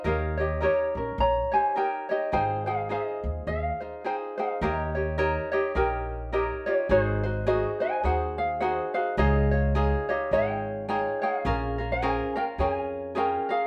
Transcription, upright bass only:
X:1
M:4/4
L:1/8
Q:"Swing" 1/4=105
K:Ab
V:1 name="Upright bass" clef=bass
E,,3 B,,, B,,, z3 | A,,,3 E,, E,, z3 | E,,4 B,,,4 | A,,,4 E,,4 |
D,,4 A,,,4 | B,,,4 F,,4 |]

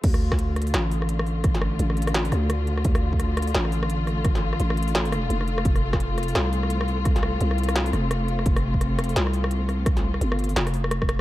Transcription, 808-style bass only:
X:1
M:4/4
L:1/8
Q:"Swing 16ths" 1/4=171
K:Dm
V:1 name="808-style bass" clef=bass
D,,4 A,,,4- | A,,,2 A,,,3 D,,3 | D,,4 A,,,4- | A,,,2 A,,,4 F,,,2 |
F,,,4 C,,4- | C,,2 C,,3 F,,,3 | F,,,4 C,,4- | C,,2 G,,,2 F,,,4 |]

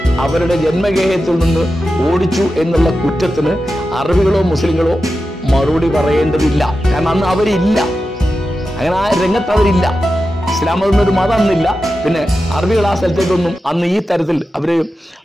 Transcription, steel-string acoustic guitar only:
X:1
M:3/4
L:1/8
Q:1/4=132
K:E
V:1 name="Steel-string acoustic guitar"
[E,F,B,FG]2 [F,B,FG] [B,FG] [F,B,FG] [B,FG] | [E,F,B,FG]2 [F,B,FG]2 [F,B,FG] [B,FG] | [E,F,B,FG]2 [F,B,FG]2 [F,B,FG]2 | [E,F,B,FG]2 [F,B,FG]2 [F,B,FG]2 |
[E,F,B,FG]2 [F,B,FG] [B,FG] [F,B,FG]2 | [B,,D,F,B,DB]2 [F,B,DB]2 [F,B,DB]2 | [B,,D,F,B,DB]2 [F,B,DB]2 [F,B,DB]2 | [E,F,B,FG]2 [F,B,FG]2 [F,B,FG] [B,FG] |
[E,F,B,FG]2 [F,B,FG]2 [F,B,FG] [B,FG] | [E,F,B,FG]2 [F,B,FG] [B,FG] [F,B,FG] [B,FG] |]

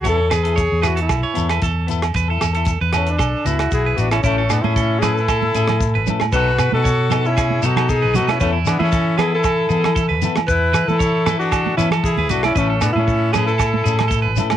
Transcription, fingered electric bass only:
X:1
M:4/4
L:1/16
Q:1/4=115
K:A
V:1 name="Fingered electric bass" clef=bass
E,,2 E,,3 E,,3 B,,, z E,,2 E,,4 | E,,2 E,,3 E,,3 B,,, z C,,2 B,,,2 A,,,2 | A,,,2 A,, A,,6- A,, A,,3 A,,, A,,2 | B,,,2 B,, B,,6- B,, B,,3 B,,, B,,2 |
E,,2 E, E,6- E, E,3 E,, E,2 | E,,2 E, E,6- E, E,3 E,, B,,,2 | A,,,2 A,, A,,6- A,, A,,3 A,,, A,,2 |]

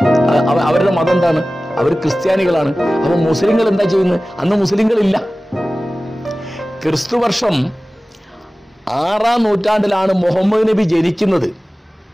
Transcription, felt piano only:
X:1
M:4/4
L:1/8
Q:"Swing 16ths" 1/4=87
K:Cm
V:1 name="Felt piano"
[C,F,B,EG]8 | [F,B,EG]8 | [C,F,B,EG]8 | [F,B,EG]8 |]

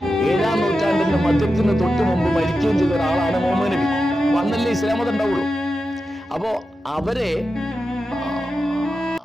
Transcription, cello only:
X:1
M:6/8
L:1/16
Q:3/8=53
K:Bm
V:1 name="Cello"
G2 =F2 E2 D2 A,2 B,2 | E2 D2 C2 B,2 C2 D2 | C8- C2 z2 | z2 A, C B,2 C2 D2 E2 |]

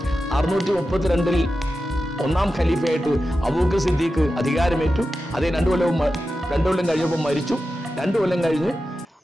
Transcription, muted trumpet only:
X:1
M:4/4
L:1/8
Q:"Swing 16ths" 1/4=106
K:B
V:1 name="Muted trumpet"
c B2 z c B3 | G2 G2 B2 c2 | B A2 z B G B2 | A2 B2 A2 G2 |]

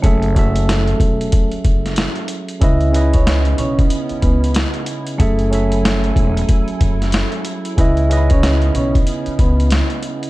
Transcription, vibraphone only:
X:1
M:4/4
L:1/16
Q:"Swing 16ths" 1/4=93
K:C#m
V:1 name="Vibraphone"
[A,A]8- [A,A] z6 z | [Ee]3 [Cc] z2 [Cc] z3 [B,B]2 z4 | [A,A]8- [A,A] z6 z | [Ee]3 [Cc] z2 [Cc] z3 [B,B]2 z4 |]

